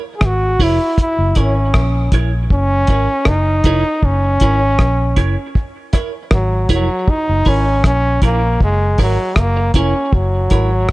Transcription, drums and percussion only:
0.21 kick loud
0.21 cross-stick loud
0.60 kick medium
0.60 open hi-hat medium
0.98 kick loud
0.98 hi-hat pedal medium
1.35 kick medium
1.35 closed hi-hat medium
1.74 kick loud
1.74 cross-stick loud
2.12 kick medium
2.12 closed hi-hat medium
2.50 kick loud
2.87 kick medium
2.87 closed hi-hat medium
3.25 kick loud
3.25 cross-stick loud
3.64 kick medium
3.64 closed hi-hat medium
4.03 kick loud
4.40 kick medium
4.40 closed hi-hat medium
4.79 kick loud
4.79 cross-stick medium
5.17 kick medium
5.17 closed hi-hat medium
5.55 kick loud
5.93 kick medium
5.93 cross-stick medium
5.93 closed hi-hat medium
6.31 kick loud
6.31 cross-stick loud
6.69 kick medium
6.69 closed hi-hat medium
7.08 kick loud
7.45 kick medium
7.45 open hi-hat soft
7.84 kick loud
7.84 cross-stick loud
7.84 hi-hat pedal medium
8.22 kick medium
8.22 closed hi-hat medium
8.61 kick loud
8.98 kick medium
8.98 cross-stick medium
8.98 open hi-hat soft
9.36 kick loud
9.36 cross-stick loud
9.36 hi-hat pedal medium
9.74 kick medium
9.74 closed hi-hat medium
10.13 kick loud
10.50 kick medium
10.50 closed hi-hat medium
10.89 kick loud
10.89 cross-stick loud

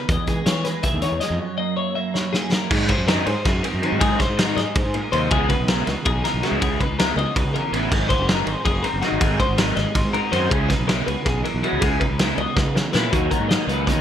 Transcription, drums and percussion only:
0.09 kick loud
0.09 closed hi-hat medium
0.27 kick medium
0.27 closed hi-hat medium
0.46 snare loud
0.46 closed hi-hat medium
0.65 snare soft
0.65 closed hi-hat medium
0.83 kick medium
0.83 closed hi-hat medium
1.02 closed hi-hat medium
1.21 snare soft
1.21 closed hi-hat medium
2.15 snare soft
2.34 snare medium
2.52 snare medium
2.71 kick loud
2.71 crash loud
2.89 kick medium
2.89 ride medium
3.08 snare loud
3.08 ride loud
3.27 ride medium
3.45 kick loud
3.45 snare soft
3.45 ride loud
3.64 ride medium
3.83 ride medium
4.01 kick loud
4.01 ride loud
4.20 kick medium
4.20 snare soft
4.20 ride medium
4.39 snare loud
4.39 ride medium
4.57 snare soft
4.57 ride medium
4.75 kick loud
4.75 ride medium
4.94 ride medium
5.13 ride medium
5.31 kick loud
5.31 ride medium
5.50 kick medium
5.50 ride medium
5.68 snare loud
5.68 ride loud
5.87 snare soft
5.87 ride medium
6.05 kick loud
6.05 ride loud
6.25 snare soft
6.25 ride medium
6.43 snare soft
6.43 ride medium
6.62 kick loud
6.62 ride loud
6.81 kick medium
6.81 ride medium
6.99 snare loud
6.99 ride loud
7.19 ride medium
7.36 kick loud
7.36 ride medium
7.56 ride medium
7.74 ride medium
7.92 kick loud
7.92 crash medium
8.10 kick medium
8.10 ride medium
8.29 snare loud
8.29 ride medium
8.47 ride medium
8.65 kick loud
8.65 ride medium
8.84 ride medium
9.02 snare soft
9.02 ride medium
9.21 kick loud
9.21 ride medium
9.40 kick medium
9.40 ride medium
9.58 snare loud
9.58 ride loud
9.77 snare soft
9.77 ride medium
9.95 kick loud
9.95 ride loud
10.14 ride medium
10.33 ride medium
10.51 kick loud
10.51 ride loud
10.70 kick medium
10.70 snare soft
10.70 ride medium
10.89 snare loud
10.89 ride medium
11.08 ride medium
11.26 kick loud
11.26 snare soft
11.26 ride medium
11.45 ride medium
11.64 ride medium
11.82 kick loud
11.82 ride loud
12.01 kick medium
12.01 ride medium
12.19 snare loud
12.19 ride loud
12.38 ride medium
12.57 kick loud
12.57 snare medium
12.76 snare medium
12.95 snare loud
13.13 kick loud
13.13 closed hi-hat medium
13.31 kick medium
13.31 closed hi-hat medium
13.50 snare loud
13.50 closed hi-hat medium
13.69 closed hi-hat medium
13.87 kick medium
13.87 snare soft
13.87 closed hi-hat medium

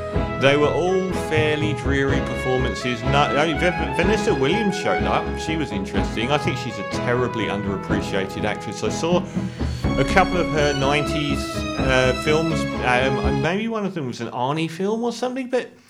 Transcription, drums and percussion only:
0.16 taiko medium
1.36 taiko mid medium
1.61 taiko mid medium
1.85 taiko low medium
2.09 taiko medium
4.03 taiko medium
5.97 taiko medium
7.90 taiko medium
9.12 taiko high medium
9.36 taiko high medium
9.60 taiko low medium
9.84 taiko medium
11.30 taiko low medium
11.55 taiko low soft
11.79 taiko loud
13.24 taiko low medium

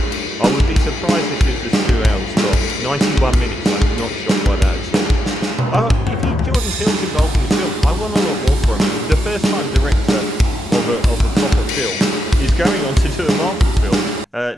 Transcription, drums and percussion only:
0.12 crash medium
0.44 snare loud
0.44 crash medium
0.60 kick loud
0.76 kick loud
0.76 crash medium
1.09 snare loud
1.09 crash medium
1.41 kick loud
1.41 crash medium
1.73 snare loud
1.73 crash medium
1.89 kick medium
2.05 kick loud
2.05 crash medium
2.37 snare loud
2.37 crash medium
2.53 kick loud
2.53 crash loud
2.70 crash medium
3.01 snare loud
3.01 crash medium
3.17 kick loud
3.33 kick loud
3.33 crash medium
3.66 snare loud
3.66 crash medium
3.82 kick loud
3.98 crash medium
4.29 snare loud
4.29 crash medium
4.46 kick medium
4.62 kick loud
4.62 crash medium
4.94 snare loud
4.94 crash medium
5.10 kick loud
5.26 snare medium
5.42 snare medium
5.59 high tom medium
5.75 high tom medium
5.90 kick loud
5.90 mid tom medium
6.07 mid tom medium
6.23 floor tom loud
6.39 floor tom medium
6.54 kick loud
6.54 crash loud
6.87 snare loud
6.87 open hi-hat medium
7.18 kick loud
7.18 open hi-hat medium
7.35 kick medium
7.51 snare loud
7.51 open hi-hat medium
7.83 kick loud
7.83 open hi-hat medium
8.16 snare loud
8.16 open hi-hat medium
8.48 kick loud
8.48 open hi-hat medium
8.64 kick medium
8.80 snare loud
8.80 open hi-hat medium
9.12 kick loud
9.12 open hi-hat medium
9.44 snare loud
9.44 open hi-hat medium
9.76 kick loud
9.76 open hi-hat medium
9.92 kick medium
10.09 snare loud
10.09 open hi-hat medium
10.40 kick loud
10.40 open hi-hat medium
10.72 snare loud
10.72 open hi-hat medium
11.04 kick loud
11.04 open hi-hat medium
11.20 kick medium
11.37 snare loud
11.37 open hi-hat medium
11.52 kick loud
11.69 crash loud
12.01 snare loud
12.01 open hi-hat medium
12.33 kick loud
12.33 open hi-hat medium
12.49 kick medium
12.65 snare loud
12.65 open hi-hat medium
12.97 kick loud
12.97 open hi-hat medium
13.29 snare loud
13.29 open hi-hat medium
13.61 kick loud
13.61 open hi-hat medium
13.77 kick medium
13.93 snare loud
13.93 open hi-hat medium

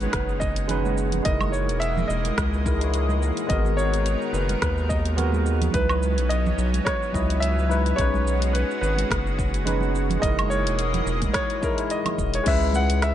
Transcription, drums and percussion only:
0.00 closed hi-hat soft
0.00 high conga medium
0.00 cabasa soft
0.13 kick loud
0.13 cross-stick medium
0.13 closed hi-hat medium
0.13 cabasa soft
0.29 cabasa soft
0.41 kick medium
0.41 cabasa medium
0.56 closed hi-hat soft
0.56 cabasa soft
0.69 closed hi-hat medium
0.69 low conga medium
0.69 cabasa soft
0.85 high conga medium
0.85 cabasa soft
0.98 cabasa medium
1.12 closed hi-hat soft
1.12 low conga medium
1.12 cabasa soft
1.25 kick loud
1.25 closed hi-hat medium
1.25 cabasa soft
1.41 high conga medium
1.41 cabasa soft
1.41 low woodblock medium
1.53 cabasa medium
1.69 closed hi-hat soft
1.69 cabasa soft
1.82 closed hi-hat soft
1.82 cabasa soft
1.97 low conga loud
1.97 cabasa soft
2.10 cabasa medium
2.25 closed hi-hat soft
2.25 high conga medium
2.25 cabasa soft
2.38 kick loud
2.38 cross-stick medium
2.38 closed hi-hat soft
2.38 cabasa soft
2.53 cabasa soft
2.66 kick loud
2.66 cabasa medium
2.81 closed hi-hat soft
2.81 cabasa soft
2.94 closed hi-hat medium
2.94 cabasa soft
3.09 high conga medium
3.09 cabasa soft
3.22 cabasa medium
3.37 closed hi-hat soft
3.37 cabasa soft
3.50 kick loud
3.50 closed hi-hat medium
3.50 cabasa soft
3.65 high conga medium
3.65 cabasa soft
3.79 cabasa medium
3.94 closed hi-hat soft
3.94 cabasa soft
4.06 closed hi-hat soft
4.06 cabasa soft
4.22 cabasa soft
4.34 cabasa medium
4.49 closed hi-hat soft
4.49 high conga medium
4.49 cabasa soft
4.62 kick loud
4.62 cross-stick medium
4.62 closed hi-hat soft
4.62 cabasa soft
4.78 cabasa soft
4.90 kick medium
4.90 cabasa medium
5.05 closed hi-hat soft
5.05 cabasa soft
5.18 closed hi-hat medium
5.18 low conga medium
5.18 cabasa soft
5.32 high conga medium
5.32 cabasa soft
5.46 cabasa medium
5.62 closed hi-hat soft
5.62 low conga medium
5.62 cabasa soft
5.74 kick loud
5.74 closed hi-hat medium
5.74 cabasa soft
5.89 high conga medium
5.89 cabasa soft
5.89 low woodblock medium
6.03 cabasa medium
6.18 closed hi-hat soft
6.18 cabasa soft
6.30 closed hi-hat soft
6.30 cabasa soft
6.46 low conga medium
6.46 cabasa soft
6.58 cabasa medium
6.74 closed hi-hat soft
6.74 high conga medium
6.74 cabasa soft
6.86 kick loud
6.86 cross-stick medium
6.86 closed hi-hat medium
6.86 cabasa soft
7.03 cabasa soft
7.14 kick medium
7.14 cabasa medium
7.30 closed hi-hat soft
7.30 cabasa soft
7.43 closed hi-hat medium
7.43 cabasa soft
7.58 high conga medium
7.58 cabasa soft
7.71 cabasa medium
7.86 closed hi-hat soft
7.86 cabasa soft
7.98 kick loud
7.98 closed hi-hat medium
7.98 cabasa soft
8.14 high conga medium
8.14 cabasa soft
8.27 cabasa medium
8.42 closed hi-hat soft
8.42 cabasa soft
8.55 closed hi-hat soft
8.55 cabasa soft
8.71 cabasa soft
8.83 cabasa medium
8.97 closed hi-hat soft
8.97 high conga medium
8.97 cabasa soft
9.11 kick loud
9.11 cross-stick medium
9.11 closed hi-hat medium
9.11 cabasa soft
9.27 cabasa soft
9.39 kick medium
9.39 cabasa medium
9.54 closed hi-hat soft
9.54 cabasa soft
9.66 closed hi-hat medium
9.66 low conga medium
9.66 cabasa soft
9.81 high conga medium
9.81 cabasa soft
9.95 cabasa medium
10.10 closed hi-hat soft
10.10 low conga medium
10.10 cabasa soft
10.23 kick loud
10.23 closed hi-hat medium
10.23 cabasa soft
10.39 closed hi-hat soft
10.39 high conga medium
10.39 cabasa soft
10.39 low woodblock medium
10.51 cabasa medium
10.67 closed hi-hat soft
10.67 cabasa soft
10.79 closed hi-hat medium
10.79 cabasa soft
10.94 closed hi-hat soft
10.94 low conga loud
10.94 cabasa soft
11.07 cabasa medium
11.22 kick medium
11.22 closed hi-hat soft
11.22 high conga medium
11.22 cabasa soft
11.34 kick loud
11.34 cross-stick medium
11.34 closed hi-hat medium
11.34 cabasa soft
11.50 closed hi-hat soft
11.50 cabasa soft
11.63 kick medium
11.63 cabasa medium
11.78 closed hi-hat soft
11.78 cabasa soft
11.90 closed hi-hat medium
11.90 cabasa soft
12.05 closed hi-hat soft
12.05 high conga medium
12.05 low conga medium
12.05 cabasa soft
12.05 low woodblock medium
12.19 kick medium
12.19 cabasa medium
12.34 closed hi-hat soft
12.34 cabasa soft
12.46 kick loud
12.46 closed hi-hat medium
12.46 crash medium
12.46 cabasa soft
12.62 cabasa soft
12.73 high conga medium
12.73 cabasa medium
12.90 closed hi-hat soft
12.90 cabasa soft
13.02 cross-stick medium
13.02 closed hi-hat medium
13.02 cabasa soft

